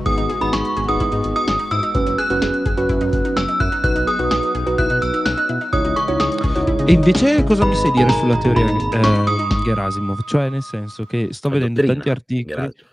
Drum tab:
HH |xxxxxxxxxxxxxxxx|xxxxxxxxxxxxxxxx|xxxxxxxxxxxxxxxx|xxxxxxxxxxxxxxxx|
SD |----o-------o---|----o-------o---|----o-------o---|----o-------o---|
BD |o-------o-------|o-----o-o-o---o-|o-------o-------|o-----o-o-o---o-|

HH |xxxxxxxxxxxxxxxx|----------------|
SD |----o-------o---|o---------------|
BD |o-------o-------|o---------------|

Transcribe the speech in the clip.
E invece cosa mi sai dire sulla teoria ehm, Gerasimov? Cioè nel senso che sto La vedendo dottrina, tanti articoli, Gerasimov.